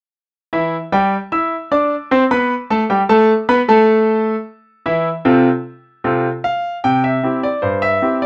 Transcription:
grand piano
0.53 E3 E4 E5
0.92 G3 G4 G5
1.32 E4 E5 E6
1.72 D4 D5 D6
2.11 C4 C5 C6
2.31 B3 B4 B5
2.70 A3 A4 A5
2.90 G3 G4 G5
3.09 A3 A4 A5
3.49 B3 B4 B5
3.68 A3 A4 A5
4.86 E3 E4 E5
5.25 C3 C4 F4 A4
6.04 C3 C4 F4 A4
6.44 F5
6.84 C3 G5
7.04 E5
7.23 C4 E4 G4
7.43 D5
7.62 G2 C5
7.82 E5
8.02 C4 E4 G4
8.22 D5

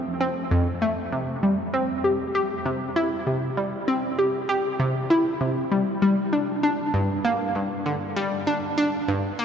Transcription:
synth arpeggio sound
Already playing: C4
0.21 C4
0.51 F2
0.82 A3
1.12 C3
1.43 G3
1.74 C4
2.04 G4
2.35 G4
2.66 C3
2.96 E4
3.27 C3
3.57 G3
3.88 C4
4.19 G4
4.49 G4
4.80 C3
5.10 E4
5.41 C3
5.71 G3
6.02 G3
6.33 D4
6.63 D4
6.94 G2
7.25 A#3
7.55 G2
7.86 D3
8.16 G3
8.47 D4
8.78 D4
9.08 G2
9.39 A#3

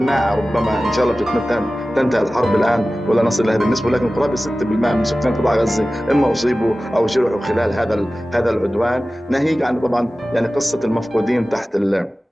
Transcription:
grand piano
Already playing: A#2 F#3 A#3 C#4 F4 F#4 G#4 A#4 C#5 D#5 F5 F#5
0.08 D2 D5 A#5
0.30 D3
0.48 F3
0.57 C6
0.64 A#5
0.68 A#3
0.73 A5
0.81 A#5
0.85 D4 D#5 C6
1.09 F4
1.26 D4 F5 D6
1.49 F4
1.67 D4
1.87 A#3
2.07 F3
2.26 D3
2.43 G2 D5 B5
2.65 D3
2.85 F3
3.05 G3
3.24 D4
3.44 F4
3.60 C2 D#5 C6
3.83 G2
4.04 D#3
4.25 G3
4.47 D#4
4.66 G3
4.84 D2 F4 D5
5.06 D3
5.28 F3
5.48 A#3
5.67 D4 A4 F5
5.91 A#3
6.10 D#2 C5 G5
6.36 D#3
6.59 G3
6.80 C4
7.03 G3
7.25 G4
7.44 F2 C5 A5
7.70 C3
7.92 F3
8.15 C4
8.38 F3
8.61 F4
8.83 C4
9.05 F4
9.28 C4
9.50 F3
9.74 C3
9.98 F3
10.19 A#1 D5
10.44 D4
10.67 A#3
10.90 D4
11.11 A#3 G5
11.36 A3
11.57 F5

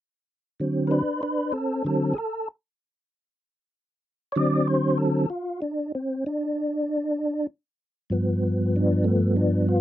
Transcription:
tonewheel organ
0.60 D3 F#3 C4
0.87 D4 A#4 B4
1.23 D4 B4
1.52 C4 A4
1.85 D3 F#3 C4 A4
2.14 G#4
2.18 A4
4.32 D3 F#3 C#5
4.36 C4 D5
4.67 C5
4.98 A4
5.30 F4
5.62 D4
5.95 C4
6.26 D4
8.10 G2 F3 B3
8.76 D4
9.04 A3
9.36 D4
9.69 F4

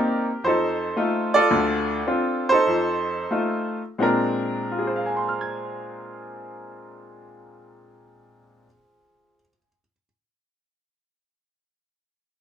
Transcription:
upright piano
Already playing: A#3 C4 D#4 G4 A#4 D5
0.44 F2 D#4 A4 C5
0.97 A3 D#4 F4
1.34 F4 A4 D5
1.51 D2 D3
2.07 C4 D4 F4
2.49 D#4 A4 C5
2.67 F2
3.31 A3 D#4 F4
3.98 A#2 G#3 C4 D4
4.03 A#4
4.72 F4
4.79 G#4
4.87 C5
4.96 F5
5.06 G#5
5.17 C6
5.29 F6
5.41 G#6

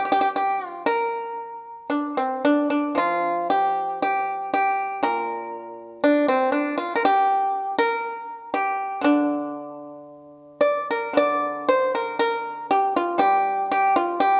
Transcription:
pipa
Already playing: F3
0.05 G4
0.12 G4
0.21 G4
0.36 G4
0.66 F4
0.86 A#4
1.90 D4
2.17 C4
2.45 D4
2.70 D4
2.95 F3 F4
3.50 G4
4.02 G4
4.54 G4
5.03 A#2 A#4
6.04 D4
6.28 C4
6.52 D4
6.78 F4
6.96 A#4
7.05 G4
7.79 A#4
8.54 G4
9.01 D3 D4
10.61 D5
10.91 A#4
11.13 D3 D5
11.69 C5
11.95 A#4
12.19 A#4
12.71 G4
12.96 F4
13.18 G3 G4
13.72 G4
13.96 F4
14.20 G4

